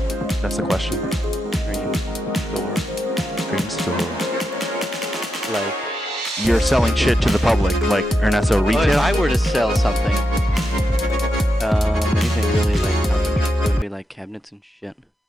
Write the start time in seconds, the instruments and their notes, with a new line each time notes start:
Already playing: 808-style bass C#2, riser
0.09 grand piano G#3 C#4 D#4 F4 C5, closed hi-hat
0.21 808-style bass C#2, supersaw synth G#3 C#4 F4 C5 D#5
0.30 kick, snare, closed hi-hat
0.41 grand piano G#3 C#4 D#4 F4 C5
0.51 closed hi-hat
0.62 808-style bass C#2, supersaw synth G#3 C#4 F4 C5 D#5
0.70 grand piano G#3 C#4 D#4 F4 C5, kick, snare, closed hi-hat
0.91 grand piano G#3 C#4 D#4 F4 C5, kalimba F4, closed hi-hat
1.03 808-style bass C#2, supersaw synth G#3 C#4 F4 C5 D#5
1.11 grand piano G#3 C#4 D#4 F4 C5, kick, snare, closed hi-hat
1.24 kalimba G#4
1.33 closed hi-hat
1.43 grand piano G#3 C4 D#4 F#4 A#4
1.54 kalimba D#5, kick, snare, closed hi-hat
1.73 grand piano G#3 C4 D#4 F#4 A#4, closed hi-hat
1.85 808-style bass G#1, supersaw synth G#3 C4 F#4 A#4 D#5
1.95 kick, snare, closed hi-hat
2.05 grand piano G#3 C4 D#4 F#4 A#4
2.15 closed hi-hat
2.27 808-style bass G#1, supersaw synth G#3 C4 F#4 A#4 D#5
2.35 grand piano G#3 C4 D#4 F#4 A#4, kick, snare, closed hi-hat
2.55 grand piano G#3 C4 D#4 F#4 A#4, kalimba A#4, closed hi-hat
2.77 grand piano D#4 F#4 A#4, kick, snare, closed hi-hat
2.88 kalimba C5
2.97 closed hi-hat
3.08 grand piano G#3 C4 C#4 F4 A#4
3.18 808-style bass A#1, supersaw synth G#3 C#4 F4 A#4 C#5, kalimba F5, kick, snare, closed hi-hat
3.38 grand piano G#3 C4 C#4 F4 A#4, snare, closed hi-hat
3.50 808-style bass A#1, supersaw synth G#3 C#4 F4 A#4 C#5
3.59 kick, snare, closed hi-hat
3.69 grand piano G#3 C4 C#4 F4 A#4
3.80 snare, closed hi-hat
3.91 808-style bass A#1, supersaw synth G#3 C#4 F4 A#4 C5
3.99 grand piano G#3 C4 C#4 F4 A#4, kick, snare, closed hi-hat
4.20 grand piano G#3 C4 C#4 F4 A#4, kalimba C5, snare, closed hi-hat
4.32 808-style bass A#1, supersaw synth G#3 C#4 F4 A#4 C#5
4.40 grand piano G#3 C4 C#4 F4 A#4, kick, snare, closed hi-hat
4.53 kalimba C#5
4.62 snare, closed hi-hat
4.72 grand piano F#3 A#3 C#4 F4 G#4
4.82 kalimba C#5, kick, snare, closed hi-hat
4.94 snare
5.02 grand piano F#3 A#3 C#4 F4 G#4, snare, closed hi-hat
5.14 808-style bass D#2, supersaw synth F#3 D#4 F4 G#4 C#5, snare
5.23 kick, snare, closed hi-hat
5.34 grand piano F#3 A#3 C#4 F4 G#4, snare
5.44 snare, closed hi-hat
5.55 808-style bass D#2, supersaw synth F#3 D#4 F4 G#4 C#5, snare
5.64 grand piano F#3 A#3 C#4 F4 G#4, reverse cymbal
5.84 grand piano F#3 A#3 C#4 F4 G#4
6.05 grand piano F#3 A#3 C#4 F4 G#4
6.26 snare
6.36 grand piano G#3 C#4 D#4 F4 C5, mid tom
6.47 808-style bass C#2, supersaw synth G#3 C#4 F4 C5 D#5, kalimba C5, digital synth lead D#6, kick, closed hi-hat, crash, sub drop
6.67 closed hi-hat
6.79 808-style bass C#2, supersaw synth G#3 C#4 F4 C5 D#5, digital synth lead D#6
6.88 closed hi-hat
7.08 kick, closed hi-hat
7.20 808-style bass C#2, supersaw synth G#3 C#4 F4 C5 D#5, digital synth lead D#6
7.29 snare, closed hi-hat
7.50 kalimba F4, kick, closed hi-hat
7.61 808-style bass C#2, supersaw synth G#3 C#4 F4 C5 D#5, digital synth lead D#6
7.70 closed hi-hat
7.81 kalimba G#4
7.91 closed hi-hat
8.11 kalimba D#5, kick, closed hi-hat
8.32 closed hi-hat
8.43 808-style bass G#1, supersaw synth G#3 C4 F#4 A#4 D#5, digital synth lead D#6, kick
8.52 closed hi-hat
8.73 closed hi-hat
8.84 808-style bass G#1, supersaw synth G#3 C4 F#4 A#4 D#5, digital synth lead D#6
8.93 snare, closed hi-hat
9.14 kalimba A#4, closed hi-hat
9.34 kick, closed hi-hat
9.46 kalimba C5, snare
9.55 closed hi-hat
9.76 808-style bass A#1, supersaw synth G#3 C#4 F4 A#4 C#5, kalimba F5, digital synth lead C#6, kick, closed hi-hat
9.96 closed hi-hat
10.07 808-style bass A#1, supersaw synth G#3 C#4 F4 A#4 C#5, digital synth lead C#6
10.17 closed hi-hat
10.37 kick, closed hi-hat
10.48 808-style bass A#1, supersaw synth G#3 C#4 F4 A#4 C5, digital synth lead C6
10.58 snare, closed hi-hat
10.78 kalimba C5, kick, closed hi-hat
10.89 808-style bass A#1, supersaw synth G#3 C#4 F4 A#4 C#5, digital synth lead C#6
10.99 closed hi-hat
11.10 kalimba C#5
11.19 closed hi-hat
11.40 kalimba C#5, kick, closed hi-hat
11.61 closed hi-hat
11.72 808-style bass D#2, supersaw synth F#3 D#4 F4 G#4 C#5, digital synth lead C#6, kick
11.81 closed hi-hat
12.02 closed hi-hat
12.13 808-style bass D#2, supersaw synth F#3 D#4 F4 G#4 C#5, digital synth lead C#6
12.22 snare, closed hi-hat
12.43 kalimba G#4, closed hi-hat
12.54 808-style bass D#2, supersaw synth F#3 D#4 F4 G#4 D#5, digital synth lead D#6
12.63 kick, closed hi-hat
12.74 808-style bass D#2, supersaw synth F#3 D#4 F4 G#4 D#5, kalimba F#4, digital synth lead D#6, snare
12.84 808-style bass D#2, supersaw synth F#3 D#4 F4 G#4 C#5, digital synth lead C#6, closed hi-hat
13.04 808-style bass C#2, supersaw synth G#3 C#4 F4 C5 D#5, kalimba C5, digital synth lead D#6, kick, closed hi-hat
13.25 closed hi-hat
13.36 808-style bass C#2, supersaw synth G#3 C#4 F4 C5 D#5, digital synth lead D#6
13.45 closed hi-hat
13.66 kick, closed hi-hat
13.77 808-style bass C#2, supersaw synth G#3 C#4 F4 C5 D#5, digital synth lead D#6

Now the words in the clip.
That's the question. dream store. Dream store. Like You're selling shit to the public, like Ernesto Oh, retail. if I were to sell something, um, anything really like carpentry, so it'd be like cabinets and shit,